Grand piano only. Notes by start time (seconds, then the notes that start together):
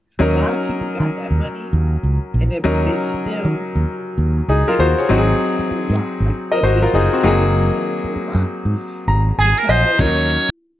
0.19 F#3 C#4 D#4 A#4
2.64 F#3 C#4 D#4 A#4
4.49 D#4 G#4
4.68 F4 A#4
4.80 F#4 C5
4.99 G#4 C#5
5.09 F#3 C4 D#4 F#4
5.18 G#4
6.52 A#4 D#5
6.64 F#4 C5
6.82 F4 A#4
6.94 D#4 G#4
7.13 C4 F#4
7.23 F#3 A#3 D#4 G#4
9.08 A#5
9.39 G#5
9.69 D#5
9.99 F#3 C#4 D#4 A#4